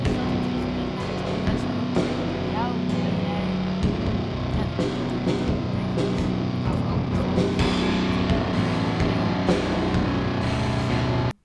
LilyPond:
<<
  \new Staff \with { instrumentName = "Synth drone" } { \clef bass \time 4/4 \key b \minor \tempo 4 = 64 <d e b>1~ | <d e b>1 | <d fis b>1 | }
  \new Staff \with { instrumentName = "Distorted electric guitar" } { \clef bass \time 4/4 \key b \minor <b,, fis, b,>1 | <b,, fis, b,>1 | <b,, fis, b,>1 | }
  \new Staff \with { instrumentName = "Distorted electric guitar" } { \clef bass \time 4/4 \key b \minor <b,, fis, b,>2.~ <b,, fis, b,>8 <b,, fis, b,>8 | <b,, fis, b,>2.~ <b,, fis, b,>8 <b,, fis, b,>8 | <b,, fis, b,>1 | }
  \new Staff \with { instrumentName = "Overdriven electric guitar" } { \clef bass \time 4/4 \key b \minor r1 | r1 | <b,, fis, b,>4 <b,, fis, b,>8 <b,, fis, b,>8 <b,, fis, b,>4 <b,, fis, b,>8 <b,, fis, b,>8 | }
  \new Staff \with { instrumentName = "Fingered electric bass" } { \clef bass \time 4/4 \key b \minor b,,,8 b,,,8 fis,,4 fis,,4 a,,8 fis,,8 | b,,,8 b,,,8 fis,,4 fis,,4 a,,8 fis,,8 | b,,,8 d,,8 a,,4 b,,,4 d,,8 d,,8 | }
  \new DrumStaff \with { instrumentName = "Drums" } \drummode { \time 4/4 <cymc bd>4 cymc16 sn16 bd8 <cymc sn>4 cymc4 | <bd tommh>16 bd8 bd16 sn8 sn16 bd16 r16 sn16 bd8 tomfh16 tomfh16 tomfh16 sn16 | <cymc bd>8. bd16 hho8 bd8 <hho sn>8 bd8 hho8 sn8 | }
>>